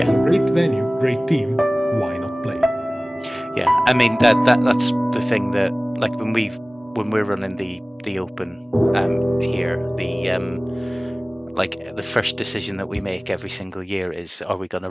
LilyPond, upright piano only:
<<
  \new Staff \with { instrumentName = "Upright piano" } { \time 4/4 \key e \minor \tempo 4 = 53 e''4. d''4 e''4 b''8~ | b''2. r4 | r1 | }
  \new Staff \with { instrumentName = "Upright piano" } { \time 4/4 \key e \minor <c g e'>8 r2. r8 | <b, b d'>1 | <e, b, g e' b' d''>1 | }
>>